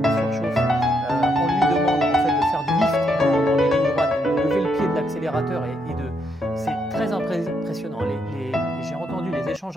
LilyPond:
<<
  \new Staff \with { instrumentName = "Grand piano" } { \time 3/4 \key a \major \tempo 4 = 113 << { e''16 cis''8 d''16 e''16 fis''16 gis''8 a''16 fis''16 a''16 gis''16 | fis''16 d''16 fis''16 e''16 fis''16 gis''16 a''8 gis''16 e''16 cis''16 d''16 | cis''16 a'16 cis''16 b'16 cis''16 d''16 e''16 cis''16 b'16 cis''16 b'16 a'16 | a'4 gis'4. r8 |
cis''8 fis''8 e''8 d''8 cis''4 | b'4 e''4. d''16 cis''16 | } \\ { cis'2 r4 | d'2 r4 | e'2 r4 | r2. |
r2. | r2. | } >> }
  \new Staff \with { instrumentName = "Grand piano" } { \clef bass \time 3/4 \key a \major a,4 b,4 cis4 | d2 e4 | cis2 d4 | <e gis b>4 b,4 e,4 |
a,4 <e a cis'>4 <e a cis'>4 | gis,4 <e b>4 <e b>4 | }
>>